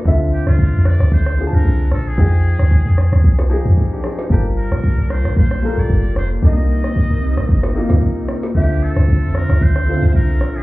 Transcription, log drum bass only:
X:1
M:4/4
L:1/16
Q:"Swing 16ths" 1/4=113
K:Dphr
V:1 name="Log drum bass" clef=bass
D,,3 D,,2 F,,2 D,, D,,3 D,, C,,2 B,,,2 | F,,3 E,,2 F,,2 E,, C,,3 F,, z4 | G,,,3 B,,,2 C,,2 B,,, B,,,3 B,,, G,,,2 F,,,2 | C,,3 B,,,2 C,,2 B,,, G,,,3 D,, z4 |
D,,3 D,,2 F,,2 D,, D,,3 D,, C,,2 B,,,2 |]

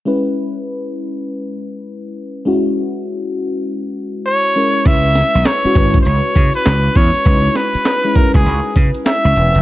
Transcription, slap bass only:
X:1
M:4/4
L:1/16
Q:"Swing 16ths" 1/4=100
K:C#m
V:1 name="Slap bass" clef=bass
z16 | z16 | C,,3 B,,, z2 G,,,2 C,, z C, z C,,2 E,, z | C,,2 z4 z C,, C,, z C, z2 C,, E,,, ^E,,, |]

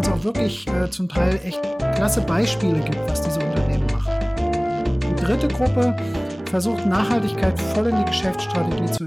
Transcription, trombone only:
X:1
M:4/4
L:1/8
Q:1/4=187
K:Gmix
V:1 name="Trombone"
D z D z C z2 C | [K:Aphr] z D2 E3 z C | A, B, C D4 z | z E2 F3 z D |
B, C D E4 z | z F2 G3 z E | z _G2 ^G3 z E |]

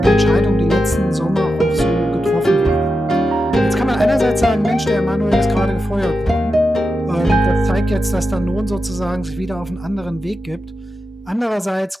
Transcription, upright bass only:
X:1
M:4/4
L:1/8
Q:1/4=130
K:Ab
V:1 name="Upright bass" clef=bass
A,,,4 E,,4 | B,,,4 E,,4 | A,,,4 E,,4 | A,,,4 E,,4 |
A,,,8- | A,,,8 |]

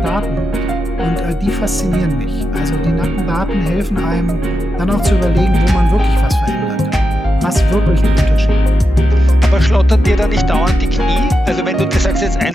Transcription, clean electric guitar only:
X:1
M:4/4
L:1/16
Q:"Swing 16ths" 1/4=96
K:Ab
V:1 name="Clean electric guitar"
[DF_GB]3 [DFGB]3 [DFGB]2 z [DEGB]3 [DEGB]4 | [DE_GB]3 [DEGB]3 [DFGB]2 z [DEGB]3 [DFGB]4 | [CEGB]3 [CEGB]3 [CEGB]2 z [G,CEB]3 [CEGB]4 | [CEGB]3 [CEGB]3 [CEGB]2 z [CEGB]3 [CEGB]4 |
[DF_GB]3 [DEGB]3 [DFGB]2 z [DFGB]3 [DFGB]4 |]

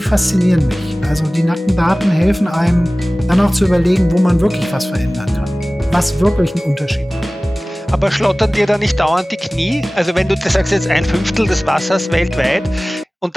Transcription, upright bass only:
X:1
M:4/4
L:1/16
Q:"Swing 16ths" 1/4=92
K:B
V:1 name="Upright bass" clef=bass
B,,,3 G,,,4 z3 A,,,2 z4 | B,,,3 B,,,4 z3 A,,,2 z2 B,,, z | C,,3 G,,,4 z3 B,,,2 z4 | C,,3 C,,4 z3 B,,,2 z2 C,, z |
B,,,3 G,,,4 z3 A,,,2 z4 |]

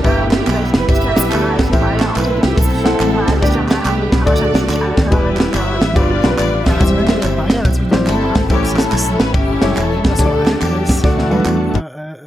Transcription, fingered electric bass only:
X:1
M:4/4
L:1/8
Q:"Swing" 1/4=142
K:Ador
V:1 name="Fingered electric bass" clef=bass
G,,,2 B,,, F,,, G,,, B,,, D,, _A,,, | A,,,2 B,,, C,, B,,,2 A,,, ^C,, | D,,2 C,, B,,, D,, C,, D,, _E,, | E,,,2 G,,, A,,, G,,, B,,, A,,, _E,,, |
E,,,2 G,,,2 B,,, A,,, G,,, _A,,, | A,,,2 B,,, A,,, G,,, F,,, E,,, G,,, | D,,2 E,, F,, D,,2 E,, _A,,, |]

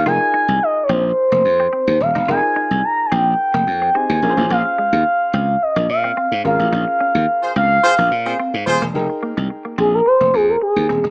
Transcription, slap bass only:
X:1
M:4/4
L:1/16
Q:1/4=108
K:Fm
V:1 name="Slap bass" clef=bass
F,,, z2 C,, z2 B,,,2 z F,,, F,,2 z E,, E,,, =E,,, | F,,, z2 C,, z2 B,,,2 z F,,, F,,2 z E,, B,,, =A,,, | B,,, z2 E,, z2 D,,2 z B,,, B,,2 z A,, A,,, =A,,, | B,,, z2 E,, z2 D,,2 z B,,, B,,2 z A,, E,,, =E,,, |
F,,, z2 C,, z2 B,,,2 z F,,, F,,2 z E,, E,,, =E,,, |]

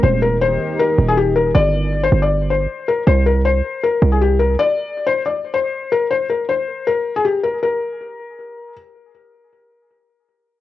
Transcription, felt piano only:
X:1
M:4/4
L:1/16
Q:1/4=158
K:Gm
V:1 name="Felt piano"
c2 B2 c4 B3 _A G2 B2 | d4- d c2 d3 c4 B2 | c2 B2 c4 B3 _A G2 B2 | d4- d c2 d3 c4 B2 |
c2 B2 c4 B3 _A G2 B2 | B12 z4 | z16 |]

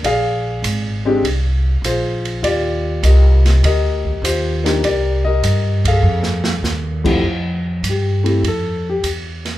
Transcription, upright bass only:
X:1
M:4/4
L:1/8
Q:"Swing" 1/4=100
K:Bb
V:1 name="Upright bass" clef=bass
B,,,2 _A,,,2 C,,2 B,,,2 | E,,2 C,,2 D,,2 E,,2 | C,,2 G,,2 F,,2 E,,2 | [K:F] F,,2 G,,2 F,,2 E,,2 |]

